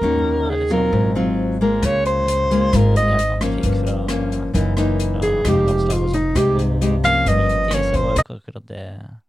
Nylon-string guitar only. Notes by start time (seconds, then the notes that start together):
0.03 D#3 A#3 C#4 F#4
0.70 F#3 C4 F4
0.93 G#2
1.15 F#3 C4 F4
1.61 G#3 A#3 F4
1.83 C#3
2.51 G#3 A#3 F4
2.73 G#2 G#3 A#3 F4
3.41 F3 A#3 C#4
3.64 G2
4.09 F3 A#3 C#4
4.53 F#2 E3 A#3 D#4
4.77 E3 A#3 D#4
5.45 F3 G#3 D#4 G4
6.35 C3 G#3 D#4 G4
6.81 G#3 D#4 G4
7.03 F3 A#3 C#4
7.27 G2
7.72 F3 A#3 C#4
8.17 C3 A#3 E4 G#4